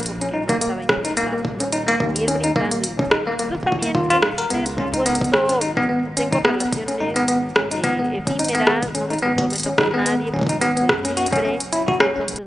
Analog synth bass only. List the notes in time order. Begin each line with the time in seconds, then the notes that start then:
Already playing: A#1
0.34 D#1
0.89 D#1
2.00 D#2
2.56 D#1
3.11 D#1
3.39 D#1
3.95 D#2
4.23 D#1
4.50 C#2
5.34 G#1
7.00 G#1
7.56 G#1
8.67 G#1
9.23 G#1
9.78 G#1
10.89 F#2
11.45 F#1
12.00 F#1
12.28 F#1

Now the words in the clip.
porque no estaba interesado, ¿no? ir brincando y demás. Entonces también en este supuesto mm, tengo relaciones eh, efímeras, no me comprometo con nadie porque yo soy libre y entonces